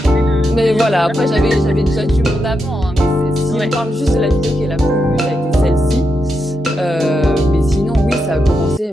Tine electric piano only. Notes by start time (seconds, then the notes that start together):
0.04 D3 G3 C4 F4
0.08 A4
1.14 D3 G3 C4 F4
1.18 A4
1.37 D3 G3 C4 F4
1.41 G4
2.23 C3 F3 A#3 D#4
2.28 G#4
2.96 D3 G3 C4 F4
3.00 A4
4.06 D3 G3 C4 F4
4.10 B4
4.17 C5
4.79 D3 G3 C4 F4 A5
4.83 B4
4.89 C5
5.04 G5
5.18 F5
5.52 D3 G3 C4 F4 D#5
5.56 G4
5.63 A4
6.98 D3 G3 C4 F4
7.03 C5
7.22 D3 G3 C4 F4
7.26 G4
7.97 D5 G5
8.11 A4 D#5
8.33 G4 C5
8.45 D3 G3 C4 F4
8.49 A4